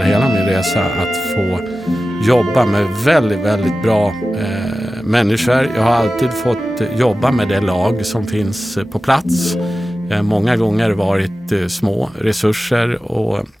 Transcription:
<<
  \new Staff \with { instrumentName = "Violin" } { \time 3/4 \key f \major \tempo 4 = 98 e''4 f''4. r8 | r2. | r2. | r2. |
r2. | r2. | r2. | }
  \new Staff \with { instrumentName = "Felt piano" } { \time 3/4 \key f \major f,16 f''16 e''16 f''16 a'16 f''16 a'16 f''16 c''16 f''16 a'16 f''16 | f,4 <a' c'' e''>2 | f,4 <e' a' c''>2 | e,4 <e' a' c''>2 |
e,4 <e' a' c''>2 | <f, f e' a' c'' a''>2.~ | <f, f e' a' c'' a''>2. | }
  \new Staff \with { instrumentName = "Cello" } { \time 3/4 \key f \major a4 d'8 c'8 bes8 a8 | f'2 d'4 | c'4 a4. r8 | e'2 d'4 |
c'4 a4. r8 | f2.~ | f2. | }
>>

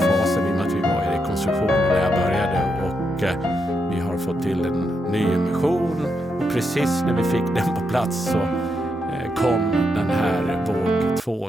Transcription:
\new Staff \with { instrumentName = "Grand piano" } { \time 2/4 \key f \minor \tempo 4 = 77 << { des''4 f''8. ees''16 | des''16 ees''16 f''16 aes''16 g''4 | f''4. r8 | \key f \major a4. d'8 |
c'8 bes4. | c'4. e'8 | d'8 c'4 a8 | } \\ { f,16 <des' f'>16 aes16 <des' f'>16 ees,16 <c' g'>16 g16 <c' g'>16 | des,16 <bes bes'>16 f16 <bes bes'>16 c,16 <c' bes'>16 e16 <c' bes'>16 | f,16 <c' aes'>16 f16 <c' aes'>16 c16 <c' aes'>16 f16 <c' aes'>16 | \tuplet 3/2 { f,8 c8 f'8 c''8 f'8 c8 } |
\tuplet 3/2 { f,8 f8 g'8 g''8 g'8 f8 } | \tuplet 3/2 { e,8 e8 g'8 g''8 g'8 e8 } | \tuplet 3/2 { f,8 c8 a'8 f''8 a'8 c8 } | } >> }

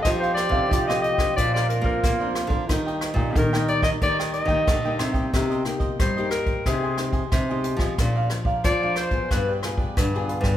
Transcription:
<<
  \new Staff \with { instrumentName = "Clarinet" } { \time 4/4 \key ees \major \tempo 4 = 91 ees''16 c''16 d''8. ees''16 ees''8 d''16 d''16 bes'16 bes'8. r8 | r4 bes'8 d''16 ees''16 d''8 ees''4 r8 | \key c \minor r4 c''8 bes'8 aes'8 r4. | r4 d''8 c''8 b'8 r4. | }
  \new Staff \with { instrumentName = "Cavaquinho" } { \time 4/4 \key ees \major <ees' a' c'' f''>16 <a' c'' f''>16 r16 <a' c'' f''>16 <ees' a' c'' f''>16 <a' c'' f''>8. <d' bes' c'' d''>16 <bes' c'' d''>16 r16 <bes' c'' d''>8 <bes' c'' d''>16 <d' bes' c'' d''>16 <bes' c'' d''>16 | <g' bes' ees'' g''>16 <bes' ees'' g''>16 r16 <bes' ees'' g''>16 <g' bes' ees'' g''>16 <bes' ees'' g''>8. <g' bes' ees'' g''>16 <bes' ees'' g''>16 r16 <bes' ees'' g''>8 <bes' ees'' g''>16 <g' bes' ees'' g''>16 <bes' ees'' g''>16 | \key c \minor <ees' bes' c'' ees''>16 <bes' c'' ees''>16 r16 <bes' c'' ees''>16 <ees' bes' c'' ees''>16 <bes' c'' ees''>8. <g' c'' ees'' aes''>16 <c'' ees'' aes''>16 r16 <c'' ees'' aes''>8 <c'' ees'' aes''>16 <g' c'' ees'' aes''>16 <c'' ees'' aes''>16 | <aes' bes' d'' f''>16 <bes' d'' f''>16 r16 <bes' d'' f''>16 <aes' f''>16 <bes' d'' f''>8. <f' g' b' d''>16 <g' b' d''>16 r16 <g' b' d''>8 <g' b' d''>16 <f' g' b' d''>16 <g' b' d''>16 | }
  \new Staff \with { instrumentName = "Trombone" } { \time 4/4 \key ees \major g'2 f'2 | ees'2.~ ees'8 r8 | \key c \minor r1 | r1 | }
  \new Staff \with { instrumentName = "Nylon-string guitar" } { \time 4/4 \key ees \major << { <c' ees' a'>8 r16 <c' ees' a'>8 <c' ees' a'>8 <f c' d'>4 <f c' d'>8 <f c' d'>8. | <g bes ees'>8. <g bes ees'>8 <g bes ees'>8 <g bes ees'>16 <g bes ees'>8. <g bes ees'>8 <g bes ees'>8. | \key c \minor <bes ees' g'>8 <bes ees' g'>8. <bes ees' g'>8. <aes ees' g'>8 <aes ees' g'>8 r16 <aes ees' g'>8. | <f aes d'>8 <f aes d'>8 r16 <f aes d'>8 <b f' aes'>8. <b f' aes'>8 r16 <b f' aes'>8. | } \\ { f4 c4 bes,4 f4 | ees4 bes,4 ees4 bes,4 | c4 g,4 c4 c4 | bes,4 f,4 g4 d4 | } >> }
  \new Staff \with { instrumentName = "Nylon-string guitar" } { \clef bass \time 4/4 \key ees \major f8. c16 f4 bes,8. bes16 bes8. d16 | ees8. bes,16 ees4 ees8. ees16 d8 c8 | \key c \minor c8 r8 g4 c4 c8. f16 | bes,8 r8 f4 g,4 g,8. g,16 | }
  \new DrumStaff \with { instrumentName = "Drums" } \drummode { \time 4/4 <hh bd ss>16 hh16 <hh ss>16 bd16 <hh bd>16 <hh ss>16 hh16 <hh bd ss>16 <hh bd>16 ss16 hh16 bd16 <hh bd ss>8 <hh ss>16 <hh bd>16 | <hh bd ss>16 hh16 <hh ss>16 bd16 <hh bd>16 ss16 hh16 <hh bd ss>16 <hh bd>16 ss16 hh16 <hh bd>16 <hh bd ss>8 <hh ss>16 <hh bd>16 | <hh bd ss>16 hh16 <hh ss>16 <hh bd>16 <hh bd ss>16 hh16 <hh ss>16 <hh bd>16 <hh bd ss>8 <hh ss>16 <hh bd>16 <hh bd ss>8 hh16 <hh bd ss>16 | <hh bd ss>8 <hh ss>16 bd16 <hh bd ss>8 <hh ss>16 <hh bd>16 <hh bd ss>8 <hh ss>16 bd16 <hh bd ss>16 hh16 hh16 <hh bd ss>16 | }
>>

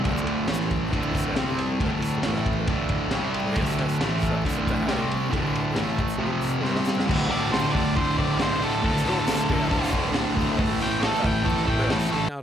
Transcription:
<<
  \new Staff \with { instrumentName = "Lead electric guitar" } { \time 4/4 \key d \minor \tempo 4 = 137 r1 | r1 | r1 | r1 |
\key a \phrygian r8 d''8 c''8 d''8 c''8 d''8 c''8 a'8~ | a'2~ a'8 r4. | r8 g''8 a'8 g''8 a'8 g''8 a'8 a'8 | }
  \new Staff \with { instrumentName = "Distorted electric guitar" } { \clef bass \time 4/4 \key d \minor <d, a, d>4 <a, e a>4 <d, a, d>4 <c g c'>4 | <d, a, d>4 <a, e a>4 <d, a, d>4 <c g c'>4 | <d, a, d>4 <a, e a>4 <d, a, d>4 <c g c'>4 | <d, a, d>4 <a, e a>4 <f, c f>4 <c g c'>4 |
\key a \phrygian <d, a, d>8 <d, a, d>8 <d, a, d>8 <d, a, d>8 <d, a, d>8 <d, a, d>8 <d, a, d>8 <d, a, d>8 | <d, a, d>8 <d, a, d>8 <d, a, d>8 <d, a, d>8 <d, a, d>8 <d, a, d>8 <d, a, d>8 <d, a, d>8 | <a, e a>8 <a, e a>8 <a, e a>8 <a, e a>8 <a, e a>8 <a, e a>8 <a, e a>8 <a, e a>8 | }
  \new DrumStaff \with { instrumentName = "Drums" } \drummode { \time 4/4 <bd cymr>8 cymr8 <cymr sn>16 sn16 <bd cymr>8 <bd cymr>8 <bd cymr>8 <cymr sn>8 <cymr sn>8 | <bd cymr>8 cymr8 <cymr sn>16 sn16 <bd cymr>8 <bd cymr>8 <bd cymr>8 <cymr sn>8 cymr8 | <bd cymr>8 cymr8 <cymr sn>8 <bd cymr>8 <bd cymr>8 <bd cymr>8 <cymr sn>8 cymr8 | <bd cymr>8 cymr8 <cymr sn>16 sn16 <bd cymr>8 r4 sn16 sn16 sn16 sn16 |
<cymc bd>8 hho8 <hho sn>8 <hho bd>8 <hho bd>8 <hho bd>8 <hho sn>8 hho8 | <hho bd>8 hho8 <hho sn>8 <hho bd>8 <hho bd>16 sn16 <hho bd>8 <hho sn>8 <hho bd>8 | <hho bd>8 hho8 <hho sn>8 <hho bd>8 <hho bd>16 sn16 <hho bd>8 <hho sn>8 hho8 | }
>>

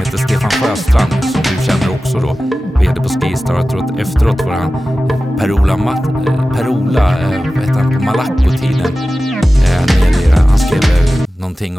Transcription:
<<
  \new Staff \with { instrumentName = "Analog synth pad" } { \time 4/4 \key c \minor \tempo 4 = 128 << { r1 | <c ees'>1~ | <c ees'>1~ | <c ees'>1~ |
<c ees'>1 | <c ees'>1 | } \\ { r1 | bes1~ | bes1 | c'1~ |
c'1 | bes1 | } >> }
  \new Staff \with { instrumentName = "Acid bass" } { \clef bass \time 4/4 \key c \minor c16 c16 c16 c16 c'16 ees'16 d16 c,16 c16 c16 c'16 ees16 c16 c16 c16 c16 | c16 c16 c16 c16 c'16 ees'16 d16 c,16 c16 c16 c'16 ees16 c16 c16 c16 c16 | c'16 ees'16 d16 c,16 c16 c16 c'16 ees16 c16 c16 c16 c16 c'16 ees'16 d16 c,16 | c16 c16 c'16 ees16 c16 c16 c16 c16 c'16 ees'16 d16 c,16 c16 c16 c'16 ees16 |
c16 c16 c16 c16 c'16 ees'16 d16 c,16 c16 c16 c16 bes16 c'16 c'16 c'16 g16 | c16 c16 c16 c16 c'16 ees'16 d16 c,16 c16 c16 c'16 ees16 c16 c16 c16 c16 | }
  \new DrumStaff \with { instrumentName = "Drums" } \drummode { \time 4/4 hh16 hh16 hho16 hh16 <hc hh>16 <hc hh ss>16 hho16 hh16 <hh sn>16 <hh sn>16 hho16 <hh sn>16 <hc hh sn>16 hh16 <hho sn>16 <hh sn>16 | r4 r16 ss8. r8. ss16 r4 | r4 r16 ss8. r8. ss16 r4 | r4 r16 ss8. r8. ss16 r4 |
r4 r16 ss8. r8. ss16 r4 | <cymc hh bd>16 hh16 hho16 hh16 <hc hh bd>16 <hh ss>16 hho16 hh16 <hh bd>16 hh16 hho16 <hh ss>16 <hc hh bd>16 hh16 hho16 hh16 | }
>>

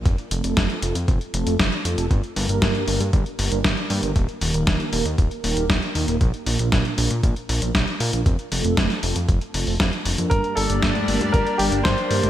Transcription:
<<
  \new Staff \with { instrumentName = "Grand piano" } { \time 4/4 \key g \minor \tempo 4 = 117 r1 | r1 | r1 | r1 |
r1 | bes'8 a'4. bes'8 g'8 c''4 | }
  \new Staff \with { instrumentName = "Analog polysynth" } { \time 4/4 \key g \minor r8 <a c' f' a'>4 <a c' f' a'>16 r8. <a c' f' a'>8 r8 <a c' f' a'>8 | r8 <g, bes d' g' bes'>4 <g, bes d' g' bes'>16 r8. <g, bes d' g' bes'>8 r8 <ees bes d' g' bes'>8 | r8 <ees bes ees' g' bes'>4 <ees bes ees' g' bes'>16 r8. <ees bes ees' g' bes'>8 r8 <bes, bes ees' g' bes'>8 | r8 <bes, bes d' f' bes'>4 <bes, bes d' f' bes'>16 r8. <bes, bes d' f' bes'>8 r8 <bes d' f' bes'>8 |
r8 <a c' f' a'>4 <a c' f' a'>16 r8. <a c' f' a'>8 r8 <g, bes d' g' bes'>8~ | <g, bes d' g' bes'>8 <g, bes d' g' d''>4 <g, bes d' g' bes'>16 r8. <g, bes d' g' bes'>8 r8 <ees bes d' g' bes'>8 | }
  \new Staff \with { instrumentName = "Analog synth pad" } { \time 4/4 \key g \minor r1 | r1 | r1 | r1 |
r1 | <g bes d'>1 | }
  \new Staff \with { instrumentName = "Analog synth bass" } { \clef bass \time 4/4 \key g \minor f,,16 r16 f,,16 f,,16 f,,16 r16 f,,16 f,16 f,,16 r16 f,,16 f,,16 f,,16 r16 f,16 f,,16 | g,,16 r16 g,,16 g,,16 g,,16 r16 g,,16 g,16 g,,16 r16 g,,16 g,,16 g,,16 r16 g,16 g,,16 | ees,,16 r16 ees,,16 ees,,16 ees,,16 r16 ees,,16 ees,16 ees,,16 r16 ees,,16 ees,,16 ees,,16 r16 ees,16 ees,,16 | bes,,16 r16 bes,,16 bes,,16 bes,,16 r16 bes,,16 bes,16 bes,,16 r16 bes,,16 bes,,16 bes,,16 r16 bes,16 bes,,16 |
f,,16 r16 f,,16 f,,16 f,,16 r16 f,,16 f,16 f,,16 r16 f,,16 f,,16 f,16 r16 f,,16 f,16 | g,,16 r16 g,,16 g,,16 g,,16 r16 g,,16 g,16 g,,16 r16 g,,16 g,,16 g,,16 r16 g,16 g,,16 | }
  \new DrumStaff \with { instrumentName = "Drums" } \drummode { \time 4/4 <hh bd>16 hh16 hh16 hh16 <hh bd sn>16 hh16 hh16 hh16 <hh bd>16 hh16 hh16 hh16 <hh bd sn>16 hh16 hh16 hh16 | <hh bd>16 hh16 hho16 hh16 <hh bd sn>16 hh16 hho16 hh16 <hh bd>16 hh16 hho16 hh16 <hh bd sn>16 hh16 hho16 hh16 | <hh bd>16 hh16 hho16 hh16 <hh bd sn>16 hh16 hho16 hh16 <hh bd>16 hh16 hho16 hh16 <hh bd sn>16 hh16 hho16 hh16 | <hh bd>16 hh16 hho16 hh16 <hh bd sn>16 hh16 hho16 hh16 <hh bd>16 hh16 hho16 hh16 <hh bd sn>16 hh16 hho16 hh16 |
<hh bd>16 hh16 hho16 hh16 <hh bd sn>16 <hh sn>16 hho16 hh16 <hh bd>16 hh16 hho16 hho16 <hh bd sn>16 hh16 hho16 hh16 | <hh bd>16 hh16 hho16 hh16 <hh bd sn>16 <cgho hh>16 hho16 <cgho hh>16 <hh bd>16 hh16 hho16 hh16 <hh bd sn>16 hh16 hho16 <cgho hh>16 | }
>>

